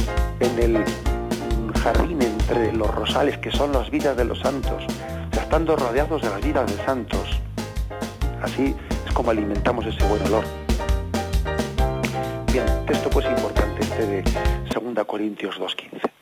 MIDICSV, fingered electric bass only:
0, 0, Header, 1, 2, 480
1, 0, Start_track
1, 0, Key_signature, -3, "major"
1, 0, Tempo, 446097
1, 1143, Time_signature, 4, 2, 24, 8
1, 15846, End_track
2, 0, Start_track
2, 0, Title_t, "Fingered electric bass"
2, 0, Program_c, 0, 33
2, 0, Note_on_c, 0, 34, 98
2, 117, Note_off_c, 0, 34, 0
2, 184, Note_on_c, 0, 32, 92
2, 591, Note_off_c, 0, 32, 0
2, 663, Note_on_c, 0, 36, 98
2, 894, Note_off_c, 0, 36, 0
2, 945, Note_on_c, 0, 35, 93
2, 1117, Note_off_c, 0, 35, 0
2, 1140, Note_on_c, 0, 34, 109
2, 1548, Note_off_c, 0, 34, 0
2, 1621, Note_on_c, 0, 36, 97
2, 2028, Note_off_c, 0, 36, 0
2, 2096, Note_on_c, 0, 38, 87
2, 2506, Note_off_c, 0, 38, 0
2, 2581, Note_on_c, 0, 34, 89
2, 2989, Note_off_c, 0, 34, 0
2, 3057, Note_on_c, 0, 39, 89
2, 3467, Note_off_c, 0, 39, 0
2, 3538, Note_on_c, 0, 34, 70
2, 3948, Note_off_c, 0, 34, 0
2, 4015, Note_on_c, 0, 38, 79
2, 4427, Note_off_c, 0, 38, 0
2, 4502, Note_on_c, 0, 41, 86
2, 4734, Note_off_c, 0, 41, 0
2, 4774, Note_on_c, 0, 37, 82
2, 4952, Note_off_c, 0, 37, 0
2, 4987, Note_on_c, 0, 36, 86
2, 5395, Note_off_c, 0, 36, 0
2, 5468, Note_on_c, 0, 40, 80
2, 5699, Note_off_c, 0, 40, 0
2, 5735, Note_on_c, 0, 38, 67
2, 5914, Note_off_c, 0, 38, 0
2, 5946, Note_on_c, 0, 36, 77
2, 6356, Note_off_c, 0, 36, 0
2, 6430, Note_on_c, 0, 34, 77
2, 6840, Note_off_c, 0, 34, 0
2, 6914, Note_on_c, 0, 29, 92
2, 7323, Note_off_c, 0, 29, 0
2, 7394, Note_on_c, 0, 31, 75
2, 7626, Note_off_c, 0, 31, 0
2, 7667, Note_on_c, 0, 29, 68
2, 7844, Note_off_c, 0, 29, 0
2, 7874, Note_on_c, 0, 32, 90
2, 8284, Note_off_c, 0, 32, 0
2, 8358, Note_on_c, 0, 31, 70
2, 8767, Note_off_c, 0, 31, 0
2, 8841, Note_on_c, 0, 34, 79
2, 9249, Note_off_c, 0, 34, 0
2, 9325, Note_on_c, 0, 38, 72
2, 9554, Note_off_c, 0, 38, 0
2, 9589, Note_on_c, 0, 41, 63
2, 9795, Note_off_c, 0, 41, 0
2, 9795, Note_on_c, 0, 39, 82
2, 10206, Note_off_c, 0, 39, 0
2, 10278, Note_on_c, 0, 37, 80
2, 10688, Note_off_c, 0, 37, 0
2, 10758, Note_on_c, 0, 39, 105
2, 11168, Note_off_c, 0, 39, 0
2, 11240, Note_on_c, 0, 38, 84
2, 11648, Note_off_c, 0, 38, 0
2, 11711, Note_on_c, 0, 41, 100
2, 12201, Note_off_c, 0, 41, 0
2, 12201, Note_on_c, 0, 39, 91
2, 12431, Note_off_c, 0, 39, 0
2, 12471, Note_on_c, 0, 37, 106
2, 12647, Note_off_c, 0, 37, 0
2, 12678, Note_on_c, 0, 36, 113
2, 13156, Note_off_c, 0, 36, 0
2, 13156, Note_on_c, 0, 34, 92
2, 13563, Note_off_c, 0, 34, 0
2, 13634, Note_on_c, 0, 32, 93
2, 14042, Note_off_c, 0, 32, 0
2, 14117, Note_on_c, 0, 31, 97
2, 14522, Note_off_c, 0, 31, 0
2, 14595, Note_on_c, 0, 29, 106
2, 15077, Note_off_c, 0, 29, 0
2, 15077, Note_on_c, 0, 32, 91
2, 15481, Note_off_c, 0, 32, 0
2, 15551, Note_on_c, 0, 36, 97
2, 15846, Note_off_c, 0, 36, 0
2, 15846, End_track
0, 0, End_of_file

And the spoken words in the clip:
en el mm, jardín entre los rosales, que son las vidas de los santos, o sea, estando rodeados de las vidas de santos. Así es como alimentamos ese buen olor. Bien, texto pues importante este de 2 Corintios 2.15.